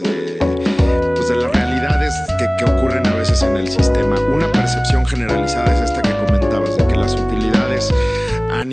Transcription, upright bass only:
0, 0, Header, 1, 2, 480
1, 0, Start_track
1, 0, Tempo, 750000
1, 506, Time_signature, 4, 2, 24, 8
1, 5519, End_track
2, 0, Start_track
2, 0, Title_t, "Upright bass"
2, 0, Program_c, 0, 32
2, 505, Note_on_c, 0, 40, 86
2, 961, Note_off_c, 0, 40, 0
2, 984, Note_on_c, 0, 39, 94
2, 1441, Note_off_c, 0, 39, 0
2, 1462, Note_on_c, 0, 42, 92
2, 1919, Note_off_c, 0, 42, 0
2, 1942, Note_on_c, 0, 30, 83
2, 2399, Note_off_c, 0, 30, 0
2, 2426, Note_on_c, 0, 32, 98
2, 2882, Note_off_c, 0, 32, 0
2, 2903, Note_on_c, 0, 35, 86
2, 3360, Note_off_c, 0, 35, 0
2, 3382, Note_on_c, 0, 37, 97
2, 3840, Note_off_c, 0, 37, 0
2, 3863, Note_on_c, 0, 32, 87
2, 4320, Note_off_c, 0, 32, 0
2, 4346, Note_on_c, 0, 30, 102
2, 4802, Note_off_c, 0, 30, 0
2, 4822, Note_on_c, 0, 32, 90
2, 5279, Note_off_c, 0, 32, 0
2, 5303, Note_on_c, 0, 33, 96
2, 5519, Note_off_c, 0, 33, 0
2, 5519, End_track
0, 0, End_of_file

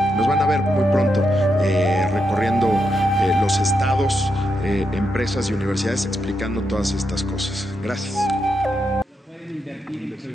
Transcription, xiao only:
0, 0, Header, 1, 2, 480
1, 0, Start_track
1, 0, Tempo, 500000
1, 8660, End_track
2, 0, Start_track
2, 0, Title_t, "Xiao"
2, 0, Program_c, 0, 77
2, 0, Note_on_c, 0, 79, 86
2, 592, Note_off_c, 0, 79, 0
2, 630, Note_on_c, 0, 75, 51
2, 711, Note_on_c, 0, 74, 72
2, 725, Note_off_c, 0, 75, 0
2, 1030, Note_on_c, 0, 72, 69
2, 1045, Note_off_c, 0, 74, 0
2, 1174, Note_on_c, 0, 75, 68
2, 1188, Note_off_c, 0, 72, 0
2, 1329, Note_on_c, 0, 74, 66
2, 1344, Note_off_c, 0, 75, 0
2, 1457, Note_on_c, 0, 75, 68
2, 1472, Note_off_c, 0, 74, 0
2, 1567, Note_on_c, 0, 74, 66
2, 1582, Note_off_c, 0, 75, 0
2, 1647, Note_off_c, 0, 74, 0
2, 1653, Note_on_c, 0, 75, 67
2, 1781, Note_on_c, 0, 79, 72
2, 1795, Note_off_c, 0, 75, 0
2, 1876, Note_on_c, 0, 80, 73
2, 1891, Note_off_c, 0, 79, 0
2, 2017, Note_off_c, 0, 80, 0
2, 2023, Note_on_c, 0, 79, 86
2, 4536, Note_off_c, 0, 79, 0
2, 7828, Note_on_c, 0, 80, 85
2, 7935, Note_on_c, 0, 79, 80
2, 7949, Note_off_c, 0, 80, 0
2, 8063, Note_off_c, 0, 79, 0
2, 8072, Note_on_c, 0, 79, 79
2, 8303, Note_on_c, 0, 72, 80
2, 8318, Note_off_c, 0, 79, 0
2, 8660, Note_off_c, 0, 72, 0
2, 8660, End_track
0, 0, End_of_file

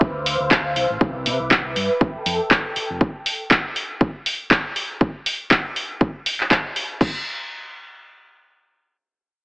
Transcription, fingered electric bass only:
0, 0, Header, 1, 3, 480
1, 0, Start_track
1, 0, Tempo, 500000
1, 969, Time_signature, 4, 2, 24, 8
1, 9069, End_track
2, 0, Start_track
2, 0, Title_t, "Fingered electric bass"
2, 0, Program_c, 0, 33
2, 8, Note_on_c, 0, 38, 95
2, 345, Note_off_c, 0, 38, 0
2, 383, Note_on_c, 0, 38, 71
2, 700, Note_off_c, 0, 38, 0
2, 731, Note_on_c, 0, 36, 78
2, 840, Note_off_c, 0, 36, 0
2, 863, Note_on_c, 0, 33, 85
2, 951, Note_off_c, 0, 33, 0
2, 970, Note_on_c, 0, 36, 90
2, 1209, Note_on_c, 0, 48, 74
2, 1223, Note_off_c, 0, 36, 0
2, 1319, Note_off_c, 0, 48, 0
2, 1342, Note_on_c, 0, 36, 80
2, 1659, Note_off_c, 0, 36, 0
2, 1690, Note_on_c, 0, 43, 75
2, 1800, Note_off_c, 0, 43, 0
2, 2168, Note_on_c, 0, 41, 86
2, 2279, Note_off_c, 0, 41, 0
2, 2783, Note_on_c, 0, 29, 72
2, 2871, Note_off_c, 0, 29, 0
2, 9069, End_track
3, 0, Start_track
3, 0, Title_t, "Muted fingered electric bass strokes"
3, 2064, Note_on_c, 9, 29, 41
3, 2160, Note_off_c, 9, 29, 0
3, 2650, Note_on_c, 9, 29, 38
3, 2746, Note_off_c, 9, 29, 0
3, 9069, End_track
0, 0, End_of_file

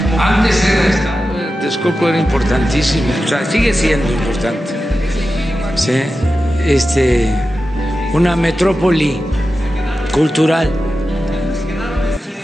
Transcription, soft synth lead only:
0, 0, Header, 1, 2, 480
1, 0, Start_track
1, 0, Tempo, 882353
1, 25, Time_signature, 4, 2, 24, 8
1, 6619, End_track
2, 0, Start_track
2, 0, Title_t, "Soft synth lead"
2, 0, Program_c, 0, 80
2, 38, Note_on_c, 0, 78, 123
2, 517, Note_on_c, 0, 81, 119
2, 525, Note_off_c, 0, 78, 0
2, 751, Note_off_c, 0, 81, 0
2, 756, Note_on_c, 0, 79, 125
2, 1479, Note_on_c, 0, 76, 112
2, 1487, Note_off_c, 0, 79, 0
2, 1960, Note_on_c, 0, 73, 103
2, 1968, Note_off_c, 0, 76, 0
2, 2197, Note_on_c, 0, 74, 112
2, 2206, Note_off_c, 0, 73, 0
2, 2919, Note_on_c, 0, 76, 111
2, 2927, Note_off_c, 0, 74, 0
2, 3392, Note_off_c, 0, 76, 0
2, 3401, Note_on_c, 0, 77, 107
2, 3879, Note_on_c, 0, 78, 106
2, 3887, Note_off_c, 0, 77, 0
2, 4112, Note_off_c, 0, 78, 0
2, 4121, Note_on_c, 0, 81, 104
2, 4812, Note_off_c, 0, 81, 0
2, 5318, Note_on_c, 0, 78, 103
2, 5798, Note_on_c, 0, 73, 98
2, 5806, Note_off_c, 0, 78, 0
2, 6038, Note_on_c, 0, 74, 103
2, 6046, Note_off_c, 0, 73, 0
2, 6619, Note_off_c, 0, 74, 0
2, 6619, End_track
0, 0, End_of_file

